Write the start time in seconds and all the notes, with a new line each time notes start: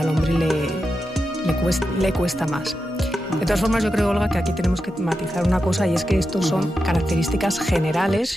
Already playing: B2 B3 C#5 D#5 F#5 F6
0.03 C#4, closed hi-hat
0.17 F#1 D#4 C#5, kick
0.36 D#2, cross-stick
0.50 cross-stick, closed hi-hat
0.69 F#4, closed hi-hat
0.83 B1 B4 D#5, cross-stick
1.02 closed hi-hat
1.16 C#4, kick, closed hi-hat
1.34 D#4, closed hi-hat
1.49 B1, cross-stick
1.82 F#4, cross-stick, closed hi-hat
2.00 F#1 B4, closed hi-hat
2.15 kick, cross-stick
2.33 C#4, closed hi-hat
2.48 D#4, closed hi-hat
2.66 cross-stick, closed hi-hat
2.99 C#5, kick, closed hi-hat
3.14 cross-stick, closed hi-hat
3.32 D#4, cross-stick, closed hi-hat
3.47 F#1 C#5 F5, closed hi-hat
3.56 closed hi-hat
3.65 F#1, closed hi-hat
3.73 closed hi-hat
3.80 D#2 D#3 D#4, closed hi-hat
3.98 F4, kick, cross-stick, closed hi-hat
4.13 D#2
4.31 A#3, cross-stick
4.46 G4, closed hi-hat
4.62 A#1 G4 A#4, kick, closed hi-hat
4.79 A#4, cross-stick
4.96 D#4 F5, closed hi-hat
5.12 F4 D#5, cross-stick, closed hi-hat
5.30 closed hi-hat
5.34 closed hi-hat
5.37 closed hi-hat
5.41 A#1, kick, closed hi-hat
5.49 closed hi-hat
5.54 closed hi-hat
5.59 closed hi-hat
5.63 G2 G4, cross-stick
5.78 A#4 D#5, closed hi-hat
5.96 cross-stick, closed hi-hat
6.11 D#2 D#4 A#4, kick
6.29 F4, closed hi-hat
6.44 cross-stick, closed hi-hat
6.62 closed hi-hat
6.76 D#2 G4, cross-stick
6.81 cross-stick
6.86 cross-stick
6.90 cross-stick
6.95 A#4, kick
7.09 closed hi-hat
7.28 A#1 D#4, cross-stick, closed hi-hat
7.42 F4
7.61 cross-stick
7.68 kick
7.75 cross-stick, closed hi-hat
7.94 G4, closed hi-hat
8.08 G2 A#4 D5, cross-stick